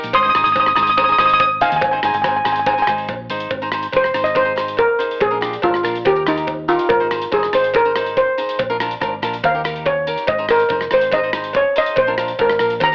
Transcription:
Already playing: D#4 G4 A#4 G5 A#5
0.03 A#1, closed hi-hat
0.13 G#1 C6 D#6, kick, closed hi-hat, cowbell
0.23 D#4 G#4 C5 D#6
0.29 D#6
0.35 G#1 D#4 G#4 C5 D#6, cross-stick, closed hi-hat
0.44 G#1 D#6, closed hi-hat
0.52 D#4 D#6, kick, closed hi-hat, cowbell
0.57 G#4 C5 D#6
0.66 D#6, cross-stick
0.76 G#1 D#4 G#4 C5 D#6, cross-stick, closed hi-hat
0.83 D#6
0.87 D#6, closed hi-hat
0.97 D#4 G#4 C5 D#6, kick, closed hi-hat, cowbell
1.04 D#6
1.08 D#4 G#4 C5 D#6
1.18 G#1 D#4 G#4 C5 D#6, cross-stick, closed hi-hat
1.26 D#6, closed hi-hat
1.34 D#6
1.40 D#6, kick, closed hi-hat, cowbell
1.61 D#4 G#4 C5 F5 G#5, closed hi-hat
1.70 D#2 G#5, closed hi-hat
1.76 G#5
1.82 G#1 G#5, kick, closed hi-hat, cowbell
1.92 D#4 G#4 C5 G#5
1.98 G#5
2.03 G#1 D#4 G#4 C5 G#5, cross-stick, closed hi-hat
2.14 G#1 G#5, closed hi-hat
2.22 D#4 G#4 G#5, kick, cross-stick, closed hi-hat, cowbell
2.27 C5 G#5
2.37 G#5
2.45 G#1 D#4 G#4 C5 G#5, cross-stick, closed hi-hat
2.53 G#5, closed hi-hat
2.60 G#5
2.66 D#4 G#4 C5 G#5, kick, closed hi-hat, cowbell
2.73 G#5
2.78 D#4 G#4 C5
2.82 G#5
2.87 G#1 D#4 G#4 C5 G#5, cross-stick, closed hi-hat
2.98 closed hi-hat
3.08 A#1, kick, closed hi-hat, cowbell
3.30 G#1 D#4 G#4 C5, closed hi-hat
3.40 closed hi-hat
3.51 G#1, kick, closed hi-hat, cowbell
3.62 D#4 G#4 C5
3.72 D#4 G#4 C5, cross-stick, closed hi-hat
3.83 closed hi-hat
3.92 F1 D#4 G#4 C5, kick, closed hi-hat, cowbell
3.97 C5
4.04 cross-stick
4.14 G#1 D#4 G#4 C5, cross-stick, closed hi-hat
4.24 D#5, closed hi-hat
4.35 D#4 G#4 C5, kick, closed hi-hat, cowbell
4.45 D#4 G#4 C5
4.56 D#4 G#4 C5, cross-stick, closed hi-hat
4.68 closed hi-hat
4.77 A#4, kick, closed hi-hat, cowbell
4.99 D#4 G#4 C5, closed hi-hat
5.11 closed hi-hat
5.20 A#1 G#4, kick, closed hi-hat, cowbell
5.31 D4 F4 A#4
5.41 D4 F4 G4, cross-stick, closed hi-hat
5.53 closed hi-hat
5.62 G#1 D4 F4 A#4, kick, closed hi-hat, cowbell
5.74 cross-stick
5.83 A#1 D4 F4 A#4, cross-stick, closed hi-hat
5.95 closed hi-hat
6.05 D#2 D#4 G4 A#4, kick, closed hi-hat, cowbell
6.15 D#4 G4 A#4
6.26 D#4 G4 A#4, cross-stick, closed hi-hat
6.37 closed hi-hat
6.47 kick, closed hi-hat, cowbell
6.68 D#4 F4 G4 A#4, closed hi-hat
6.79 closed hi-hat
6.89 G#1 A#4, kick, closed hi-hat, cowbell
7.00 D#4 G#4 C5
7.11 D#4 G#4 C5, cross-stick, closed hi-hat
7.22 closed hi-hat
7.32 F1 D#4 G#4 C5, kick, closed hi-hat, cowbell
7.43 cross-stick
7.53 G#1 D#4 G#4 C5, cross-stick, closed hi-hat
7.64 closed hi-hat
7.74 D#4 G#4 A#4 C5, kick, closed hi-hat, cowbell
7.85 D#4 G#4 C5
7.96 D#4 G#4 C5, cross-stick, closed hi-hat
8.06 closed hi-hat
8.17 C5, kick, closed hi-hat, cowbell
8.38 D#4 G#4 C5, closed hi-hat
8.49 closed hi-hat
8.59 A#1, kick, closed hi-hat, cowbell
8.70 D4 F4 A#4
8.80 D4 F4 A#4, cross-stick, closed hi-hat
8.91 closed hi-hat
9.00 G#1 D4 F4 A#4, kick, cross-stick, closed hi-hat, cowbell
9.22 A#1 D4 F4 A#4, cross-stick, closed hi-hat
9.33 closed hi-hat
9.43 D#2 D#4 G4 A#4 F5, kick, closed hi-hat, cowbell
9.54 D#4 G4 A#4
9.64 D#4 G4 A#4, cross-stick, closed hi-hat
9.76 closed hi-hat
9.86 C#5, kick, closed hi-hat, cowbell
10.07 D#4 G4 A#4, closed hi-hat
10.18 closed hi-hat
10.27 G#1 D#5, kick, closed hi-hat, cowbell
10.39 D#4 G#4 C5
10.49 D#4 G#4 A#4 C5, cross-stick, closed hi-hat
10.60 closed hi-hat
10.69 F1 D#4 G#4 C5, kick, closed hi-hat, cowbell
10.81 cross-stick
10.91 G#1 D#4 G#4 C5, cross-stick, closed hi-hat
11.02 closed hi-hat
11.12 D#4 G#4 C5 D#5, kick, closed hi-hat, cowbell
11.24 D#4 G#4 C5
11.33 D#4 G#4 C5, cross-stick, closed hi-hat
11.44 closed hi-hat
11.53 C#5, kick, closed hi-hat, cowbell
11.76 D#4 G#4 C5 D#5, closed hi-hat
11.86 closed hi-hat
11.96 A#1 C5, kick, closed hi-hat, cowbell
12.07 D4 F4 A#4
12.18 D4 F4 A#4, cross-stick, closed hi-hat
12.28 closed hi-hat
12.39 G#1 D4 F4 A#4, kick, closed hi-hat, cowbell
12.50 cross-stick
12.59 A#1 D4 F4 A#4, cross-stick, closed hi-hat
12.70 closed hi-hat
12.80 D#2 D#4 G4 A#4 A#5, kick, closed hi-hat, cowbell

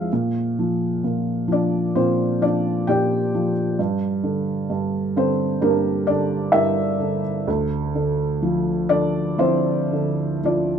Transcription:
Already playing: F3 G#3 C4 E4 F4 G#4 C5 E5 F5
0.13 A#2
0.59 F3
1.04 A#2
1.48 F3
1.52 D4 D5
1.95 A#2 C4 F4 C5
2.41 F3 D4 D5
2.87 A#2 G4 D5 G5
3.34 F3
3.79 G2
4.23 D3
4.70 G2
5.16 D3 C4 C5
5.61 G2 A#3 D4 G4 A#4
6.07 D3 D4 D5
6.52 G2 E4 A#4 E5
6.99 D3
7.47 D2
7.95 D3
8.42 F3
8.89 D3 D4 D5
9.38 F3 C4 E4 F4 C5
9.93 D3
10.44 F3 D4 F4 D5

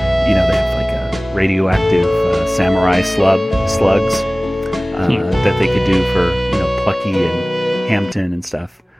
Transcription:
Already playing: B1 E3 F#3 B3 E4 G#4 E5
0.52 F#3 B3 E4 G#4, cross-stick, ride
1.12 F#3 B3 E4 G#4, cross-stick, ride
1.72 A1 A2 E3 A3 C#4 E4 A4, kick, ride
2.03 C#5, ride
2.31 A3 C#4 E4 A4, cross-stick, ride
2.62 E5
2.91 A3 C#4 E4 A4 D#5, cross-stick, ride
3.20 C#5
3.51 E1 A2 E3 A3 C#4 E4 A4 C#5, kick, ride
4.11 A3 C#4 E4 A4, cross-stick, ride
4.42 A3 C#4 E4 A4
4.72 A3 C#4 E4 A4, cross-stick, ride
5.31 B1 B2 D#3 F#3 B3 D#4 A4 B4, kick, ride
5.63 B4, ride
5.92 F#3 B3 D#4 B4, cross-stick, ride
6.22 F#3 B3 D#4 B4
6.51 F#3 B3 D#4 B4 C#5, cross-stick, ride
7.13 B2 D#3 F#3 B3 D#4 B4
7.73 F#3 B3 D#4 B4
8.03 F#3 B3 D#4 B4

